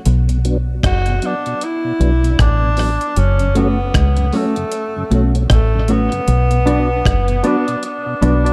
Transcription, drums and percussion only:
0.06 closed hi-hat loud
0.29 closed hi-hat medium
0.45 closed hi-hat medium
0.83 kick loud
0.83 cross-stick loud
0.83 closed hi-hat medium
1.06 closed hi-hat medium
1.22 closed hi-hat medium
1.46 closed hi-hat medium
1.61 closed hi-hat medium
2.01 closed hi-hat medium
2.24 closed hi-hat medium
2.39 kick loud
2.39 cross-stick loud
2.39 closed hi-hat medium
2.77 cross-stick medium
2.77 open hi-hat medium
3.01 closed hi-hat medium
3.16 closed hi-hat loud
3.39 closed hi-hat medium
3.55 closed hi-hat medium
3.94 kick loud
3.94 cross-stick loud
3.94 closed hi-hat medium
4.17 closed hi-hat medium
4.33 open hi-hat medium
4.56 closed hi-hat medium
4.72 closed hi-hat medium
5.11 closed hi-hat medium
5.35 closed hi-hat medium
5.50 kick loud
5.50 cross-stick loud
5.50 closed hi-hat loud
5.88 closed hi-hat medium
6.12 closed hi-hat medium
6.28 closed hi-hat loud
6.51 closed hi-hat medium
6.67 closed hi-hat medium
7.05 kick loud
7.05 cross-stick loud
7.05 closed hi-hat medium
7.28 closed hi-hat medium
7.44 closed hi-hat medium
7.68 closed hi-hat medium
7.83 closed hi-hat medium
8.22 closed hi-hat medium
8.46 closed hi-hat medium

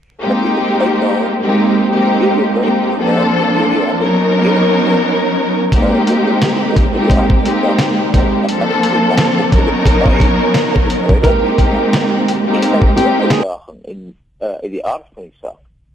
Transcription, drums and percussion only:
5.72 kick loud
5.72 closed hi-hat loud
6.07 closed hi-hat medium
6.42 snare loud
6.42 snare medium
6.42 closed hi-hat medium
6.76 kick loud
6.76 closed hi-hat medium
7.10 kick medium
7.10 closed hi-hat medium
7.30 kick medium
7.45 closed hi-hat medium
7.79 snare loud
7.79 snare medium
7.79 closed hi-hat medium
8.14 kick medium
8.14 closed hi-hat medium
8.49 closed hi-hat medium
8.83 closed hi-hat medium
9.17 snare loud
9.17 snare medium
9.17 closed hi-hat medium
9.52 kick medium
9.52 closed hi-hat medium
9.86 kick medium
9.86 closed hi-hat medium
10.06 kick medium
10.20 kick medium
10.20 closed hi-hat medium
10.54 snare loud
10.54 snare medium
10.54 closed hi-hat medium
10.76 kick medium
10.90 closed hi-hat medium
11.09 kick medium
11.24 kick loud
11.24 closed hi-hat loud
11.58 kick medium
11.58 closed hi-hat medium
11.93 snare loud
11.93 snare medium
11.93 closed hi-hat medium
12.28 closed hi-hat medium
12.62 closed hi-hat medium
12.82 kick medium
12.97 closed hi-hat medium
13.30 snare loud
13.30 snare medium
13.30 closed hi-hat medium

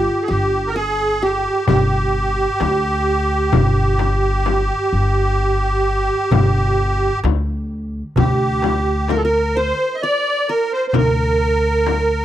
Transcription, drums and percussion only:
0.28 darbuka ka soft
1.67 darbuka dum medium
1.67 frame drum medium
2.14 darbuka ka soft
2.60 darbuka tek medium
2.60 frame drum medium
3.53 darbuka dum medium
3.53 frame drum medium
3.76 darbuka ka soft
3.99 darbuka tek medium
3.99 frame drum medium
4.46 darbuka tek medium
4.46 frame drum medium
6.31 darbuka dum medium
6.31 frame drum medium
6.77 darbuka ka soft
7.24 darbuka tek medium
7.24 frame drum medium
8.16 darbuka dum medium
8.16 frame drum medium
8.39 darbuka ka soft
8.62 darbuka tek medium
8.62 frame drum medium
9.08 darbuka tek medium
9.08 frame drum medium
10.93 darbuka dum medium
10.93 frame drum medium
11.86 darbuka tek medium
11.86 frame drum medium

